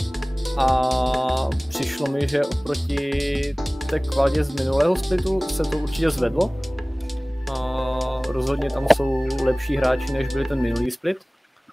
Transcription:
0.00 1.71 B3 medium
0.00 1.71 E4 medium
0.00 1.71 F4 medium
0.00 1.71 A4 loud
0.00 kick loud
0.14 0.78 G1 medium
0.14 cross-stick medium
0.14 closed hi-hat medium
0.14 tambourine soft
0.22 cross-stick loud
0.22 closed hi-hat medium
0.22 tambourine soft
0.37 tambourine soft
0.45 0.55 B4 medium
0.45 open hi-hat medium
0.45 tambourine medium
0.60 0.65 B4 medium
0.60 tambourine soft
0.68 kick loud
0.68 closed hi-hat medium
0.68 tambourine soft
0.83 tambourine soft
0.91 1.03 B1 medium
0.91 open hi-hat loud
0.91 tambourine medium
1.06 1.12 G1 medium
1.06 tambourine soft
1.14 cross-stick loud
1.14 closed hi-hat medium
1.14 tambourine soft
1.29 1.70 D2 loud
1.29 1.34 G4 medium
1.29 cross-stick medium
1.29 tambourine soft
1.29 high conga medium
1.37 1.46 G4 medium
1.37 open hi-hat medium
1.37 tambourine medium
1.52 kick loud
1.52 cross-stick medium
1.52 tambourine soft
1.52 high conga medium
1.60 closed hi-hat medium
1.60 tambourine soft
1.75 2.51 B3 medium
1.75 2.51 E4 medium
1.75 2.51 F4 medium
1.75 2.51 A4 loud
1.75 tambourine soft
1.83 kick medium
1.83 open hi-hat loud
1.83 tambourine medium
1.98 closed hi-hat medium
1.98 tambourine soft
2.05 2.20 G4 medium
2.05 cross-stick loud
2.05 closed hi-hat medium
2.05 tambourine soft
2.21 kick loud
2.21 tambourine soft
2.29 open hi-hat medium
2.29 tambourine medium
2.43 2.49 A4 medium
2.43 closed hi-hat soft
2.43 tambourine soft
2.51 2.63 C2 loud
2.51 2.61 A4 medium
2.51 kick loud
2.51 closed hi-hat medium
2.51 tambourine soft
2.66 tambourine soft
2.66 high conga medium
2.74 2.86 E2 medium
2.74 open hi-hat loud
2.74 tambourine medium
2.89 2.96 C2 medium
2.89 tambourine soft
2.97 cross-stick loud
2.97 closed hi-hat medium
2.97 tambourine soft
3.12 3.53 G1 loud
3.12 kick loud
3.12 cross-stick medium
3.12 tambourine soft
3.12 high conga medium
3.20 open hi-hat medium
3.20 tambourine medium
3.35 kick medium
3.35 tambourine soft
3.35 high conga medium
3.43 closed hi-hat medium
3.43 tambourine soft
3.58 3.74 G1 loud
3.58 5.38 D4 medium
3.58 5.38 E4 medium
3.58 5.38 G4 medium
3.58 5.38 A4 loud
3.66 kick medium
3.66 open hi-hat loud
3.66 tambourine medium
3.81 4.44 C2 medium
3.81 cross-stick medium
3.81 closed hi-hat medium
3.81 tambourine soft
3.89 cross-stick loud
3.89 closed hi-hat medium
3.89 tambourine soft
4.04 tambourine soft
4.12 4.21 C5 medium
4.12 open hi-hat medium
4.12 tambourine medium
4.27 4.32 C5 medium
4.27 tambourine soft
4.35 kick loud
4.35 closed hi-hat medium
4.35 tambourine soft
4.49 tambourine soft
4.49 high conga medium
4.57 4.69 E2 medium
4.57 cross-stick medium
4.57 open hi-hat loud
4.57 tambourine medium
4.72 4.79 C2 medium
4.72 tambourine soft
4.80 cross-stick loud
4.80 closed hi-hat medium
4.80 tambourine soft
4.95 5.36 G1 loud
4.95 5.00 G4 medium
4.95 cross-stick medium
4.95 tambourine soft
4.95 high conga medium
5.03 5.13 G4 medium
5.03 open hi-hat loud
5.03 tambourine medium
5.18 kick loud
5.18 cross-stick medium
5.18 tambourine soft
5.18 high conga medium
5.26 closed hi-hat medium
5.26 tambourine soft
5.41 5.61 D4 loud
5.41 5.61 E4 medium
5.41 5.61 G4 medium
5.41 5.61 A4 loud
5.41 tambourine soft
5.49 5.92 G1 loud
5.49 open hi-hat loud
5.49 tambourine medium
5.64 6.17 D4 medium
5.64 6.17 E4 medium
5.64 6.17 G4 medium
5.64 6.17 A4 medium
5.64 closed hi-hat medium
5.64 tambourine soft
5.72 cross-stick loud
5.72 closed hi-hat medium
5.72 tambourine soft
5.87 tambourine soft
5.95 6.07 G1 medium
5.95 open hi-hat loud
5.95 tambourine medium
6.10 6.16 A1 medium
6.10 closed hi-hat soft
6.10 tambourine soft
6.18 10.86 A1 medium
6.18 9.82 C4 medium
6.18 9.82 E4 medium
6.18 9.82 G4 medium
6.18 9.82 B4 medium
6.18 10.86 A5 medium
6.18 closed hi-hat medium
6.18 sub drop medium
6.41 closed hi-hat medium
6.64 closed hi-hat medium
6.79 cross-stick medium
7.10 closed hi-hat medium
7.47 cross-stick medium
7.47 closed hi-hat medium
7.55 closed hi-hat medium
7.78 7.88 C5 medium
7.93 7.98 C5 medium
8.01 closed hi-hat medium
8.24 cross-stick soft
8.24 closed hi-hat medium
8.47 closed hi-hat medium
8.62 8.67 G4 medium
8.62 cross-stick medium
8.70 8.79 G4 medium
8.70 closed hi-hat soft
8.93 closed hi-hat medium
9.30 closed hi-hat medium
9.38 9.53 G4 medium
9.38 closed hi-hat medium
9.76 9.81 A4 medium
9.84 10.86 C4 medium
9.84 10.86 E4 medium
9.84 10.86 G4 medium
9.84 10.86 B4 medium
9.84 closed hi-hat medium
10.07 closed hi-hat medium
10.30 closed hi-hat medium
10.45 cross-stick medium
10.76 closed hi-hat medium

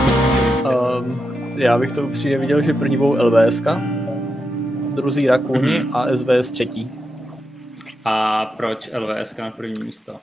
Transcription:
0.00 0.33 C3 medium
0.00 0.58 G3 medium
0.00 0.59 A#3 medium
0.00 0.56 C4 medium
0.00 0.32 D#4 medium
0.00 0.56 A#4 medium
0.00 0.56 D#5 medium
0.07 0.28 C2 loud
0.07 0.32 C3 loud
0.07 0.33 G3 loud
0.07 0.33 C4 loud
0.07 0.34 D#4 loud
0.07 0.59 A#4 medium
0.07 snare medium
0.07 closed hi-hat medium
0.33 0.54 C2 medium
0.33 0.57 C3 medium
0.33 0.58 G3 medium
0.33 0.58 C4 medium
0.33 0.59 D#4 medium
0.33 0.58 D#4 medium
0.57 3.63 A#2 medium
0.57 1.87 A#2 soft
0.57 3.63 F3 medium
0.57 3.63 D4 medium
0.84 1.59 F3 soft
1.10 2.38 A#3 soft
1.35 1.85 D4 soft
1.61 2.37 F3 soft
1.86 2.89 D4 soft
2.12 3.41 A#2 soft
2.38 3.14 F3 soft
2.64 3.67 A#3 soft
2.90 3.39 D4 soft
3.15 3.66 F3 soft
3.41 3.67 D4 soft
3.65 8.01 C3 soft
3.65 8.02 D#3 soft
3.65 7.52 D#3 medium
3.65 8.03 G3 medium
3.65 7.52 C4 soft
3.65 7.52 D4 medium
3.65 8.04 D4 medium
3.65 8.05 G4 soft

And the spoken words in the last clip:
Jak to vidíte? Um, já bych to upřímně viděl, že první budou LVSK, druzí Rakuni mm-hmm. a SVS třetí. A proč LVS na první místo?